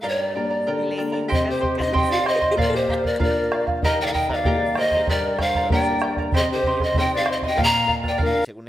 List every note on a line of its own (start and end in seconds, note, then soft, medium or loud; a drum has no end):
0.00 0.66 G2 medium
0.00 0.36 G4 medium
0.00 0.35 A#4 medium
0.00 0.35 D5 medium
0.00 0.10 F5 soft
0.00 0.34 G5 medium
0.00 0.35 A#5 medium
0.09 0.26 C#5 medium
0.26 1.02 D5 medium
0.35 0.87 A#3 soft
0.35 0.87 D4 soft
0.35 0.87 G4 soft
0.35 0.50 A#4 soft
0.35 0.50 D5 medium
0.35 0.52 G5 soft
0.35 0.49 A#5 medium
0.50 0.66 A#4 soft
0.50 0.67 D5 soft
0.50 0.67 A#5 soft
0.67 1.30 D3 medium
0.67 0.99 G4 medium
0.67 0.96 A#4 medium
0.67 0.97 D5 medium
0.67 0.96 G5 medium
0.67 0.98 A#5 medium
0.97 1.25 A#3 soft
0.97 1.25 D4 soft
0.97 1.26 G4 soft
0.97 1.12 A#4 medium
0.97 1.12 D5 medium
0.97 1.15 G5 medium
0.97 1.11 A#5 medium
1.12 1.29 A#4 soft
1.12 1.29 D5 soft
1.12 1.29 A#5 medium
1.28 2.53 C3 medium
1.28 1.61 G4 medium
1.28 1.60 C5 medium
1.28 1.47 C5 medium
1.28 1.60 D#5 medium
1.28 1.59 G5 medium
1.28 1.60 C6 medium
1.28 bombo low medium
1.35 1.48 D#5 medium
1.48 1.77 G4 medium
1.48 1.78 C5 medium
1.61 1.78 C5 medium
1.61 1.77 D#5 medium
1.61 1.78 G5 medium
1.61 1.77 C6 medium
1.61 bombo low medium
1.78 1.94 C5 medium
1.78 1.92 C5 soft
1.78 1.93 D#5 soft
1.78 1.95 D#5 medium
1.78 1.93 C6 soft
1.78 bombo low medium
1.91 2.54 C4 soft
1.91 2.54 D#4 soft
1.91 2.54 G4 medium
1.91 2.25 G4 medium
1.91 2.25 C5 medium
1.91 2.26 D#5 medium
1.91 2.11 D#5 medium
1.91 2.24 G5 medium
1.91 2.25 C6 medium
1.95 2.13 G5 medium
1.95 bombo low medium
2.10 2.28 D5 medium
2.10 2.29 F5 medium
2.25 2.41 C5 medium
2.25 2.58 C5 medium
2.25 2.40 D#5 medium
2.25 2.58 D#5 medium
2.25 2.41 G5 soft
2.25 2.40 C6 medium
2.25 bombo rim medium
2.41 2.56 C5 soft
2.41 2.57 D#5 medium
2.41 2.57 C6 medium
2.41 bombo low soft
2.56 3.78 A#2 medium
2.56 2.88 A#4 medium
2.56 2.73 A#4 medium
2.56 2.88 D5 medium
2.56 2.89 F5 medium
2.56 bombo low medium
2.61 2.74 D5 medium
2.73 3.06 G4 medium
2.73 3.08 C5 medium
2.88 3.05 A#4 medium
2.88 3.05 D5 medium
2.88 3.03 F5 medium
2.88 bombo low soft
3.04 3.20 A#4 medium
3.04 3.21 D5 medium
3.04 3.19 D5 soft
3.04 3.20 F5 soft
3.04 bombo low soft
3.19 3.81 A#3 soft
3.19 3.80 D4 soft
3.19 3.81 F4 medium
3.19 3.50 A#4 medium
3.19 3.64 A#4 medium
3.19 3.50 D5 medium
3.19 3.65 D5 medium
3.19 3.52 F5 medium
3.19 bombo low medium
3.52 3.67 A#4 medium
3.52 3.67 D5 medium
3.52 3.66 F5 medium
3.52 bombo rim medium
3.67 3.84 D5 soft
3.67 3.83 F5 medium
3.67 bombo low medium
3.82 5.04 D#3 medium
3.82 4.15 G4 medium
3.82 3.97 A#4 medium
3.82 4.13 A#4 medium
3.82 3.98 D#5 medium
3.82 4.13 D#5 medium
3.82 4.12 G5 medium
3.82 4.14 A#5 medium
3.82 bombo low medium
3.97 4.05 D#5 medium
3.97 4.08 G5 medium
4.03 4.15 D5 medium
4.03 4.15 F5 medium
4.13 4.30 A#4 medium
4.13 4.30 D#5 medium
4.13 4.29 D#5 medium
4.13 4.29 G5 medium
4.13 4.30 G5 medium
4.13 4.28 A#5 medium
4.13 bombo low medium
4.29 4.45 A#4 soft
4.29 4.80 D5 medium
4.29 4.46 D#5 soft
4.29 4.45 A#5 medium
4.29 bombo low soft
4.34 4.81 F5 medium
4.45 5.06 A#3 soft
4.45 5.06 D#4 soft
4.45 4.77 G4 medium
4.45 5.06 G4 medium
4.45 4.76 A#4 medium
4.45 4.76 G5 medium
4.45 4.76 A#5 medium
4.45 bombo low medium
4.75 4.93 A#4 medium
4.75 5.12 C5 medium
4.75 4.93 D#5 medium
4.75 5.12 D#5 medium
4.75 4.92 G5 medium
4.75 4.92 A#5 medium
4.75 bombo rim medium
4.91 5.09 A#4 soft
4.91 5.09 D#5 medium
4.91 5.08 A#5 medium
4.91 bombo low soft
5.07 6.28 G2 medium
5.07 5.40 G4 medium
5.07 5.38 A#4 medium
5.07 5.39 D5 medium
5.07 5.40 D5 medium
5.07 5.37 G5 medium
5.07 bombo low medium
5.11 5.40 A#4 medium
5.11 5.40 A#5 medium
5.39 5.55 A#4 medium
5.39 5.69 C5 medium
5.39 5.55 D5 medium
5.39 5.69 F5 medium
5.39 5.54 G5 medium
5.39 5.55 A#5 medium
5.39 bombo rim soft
5.39 bombo low medium
5.55 5.71 A#4 soft
5.55 5.72 D5 soft
5.55 5.71 A#5 soft
5.55 bombo low medium
5.70 6.30 A#3 soft
5.70 6.31 D4 soft
5.70 6.31 G4 medium
5.70 6.02 G4 medium
5.70 6.02 A#4 medium
5.70 6.02 D5 medium
5.70 6.01 G5 medium
5.70 6.02 A#5 medium
5.70 bombo low medium
5.74 6.16 D5 medium
5.74 6.16 G5 medium
6.02 6.18 A#4 medium
6.02 6.18 D5 medium
6.02 6.18 G5 medium
6.02 6.17 A#5 medium
6.02 bombo rim medium
6.17 6.34 A#4 soft
6.17 6.34 D5 soft
6.17 6.33 A#5 medium
6.17 bombo low medium
6.32 7.54 C3 medium
6.32 6.65 G4 medium
6.32 6.65 C5 medium
6.32 6.48 C5 medium
6.32 6.65 D#5 medium
6.32 6.65 G5 medium
6.32 6.65 C6 medium
6.32 bombo low medium
6.37 6.49 D#5 loud
6.51 6.84 G4 medium
6.51 6.85 C5 medium
6.63 6.81 C5 medium
6.63 6.81 D#5 medium
6.63 6.81 G5 medium
6.63 6.80 C6 medium
6.63 bombo low medium
6.80 6.96 C5 medium
6.80 6.97 C5 soft
6.80 6.97 D#5 soft
6.80 6.97 D#5 medium
6.80 6.96 C6 soft
6.80 bombo low medium
6.94 7.56 C4 soft
6.94 7.56 D#4 soft
6.94 7.56 G4 soft
6.94 7.27 G4 medium
6.94 7.26 C5 medium
6.94 7.11 D#5 medium
6.94 7.25 G5 medium
6.94 7.27 C6 medium
6.94 bombo low medium
6.99 7.26 D#5 medium
6.99 7.12 G5 loud
7.13 7.27 D5 medium
7.13 7.28 F5 medium
7.26 7.42 C5 medium
7.26 7.35 C5 medium
7.26 7.43 D#5 medium
7.26 7.42 G5 medium
7.26 7.42 C6 medium
7.26 bombo rim medium
7.32 7.38 D#5 medium
7.42 7.57 C5 soft
7.42 7.57 D#5 soft
7.42 7.62 D#5 medium
7.42 7.58 C6 medium
7.42 bombo low soft
7.48 7.65 G5 medium
7.57 8.45 A#2 medium
7.57 7.86 A#4 medium
7.57 7.86 D5 medium
7.57 7.87 F5 medium
7.57 7.90 F5 medium
7.57 bombo low medium
7.64 7.92 A#5 loud
7.87 8.03 A#4 soft
7.87 8.03 D5 medium
7.87 8.02 F5 medium
7.87 bombo low soft
8.03 8.17 D5 soft
8.03 8.17 F5 soft
8.03 bombo low soft
8.08 8.21 D5 medium
8.08 8.21 G5 medium
8.18 8.45 A#3 soft
8.18 8.45 D4 soft
8.18 8.45 F4 medium
8.18 8.45 A#4 medium
8.18 8.45 D5 medium
8.18 8.45 F5 medium
8.18 bombo low medium
8.25 8.45 F5 medium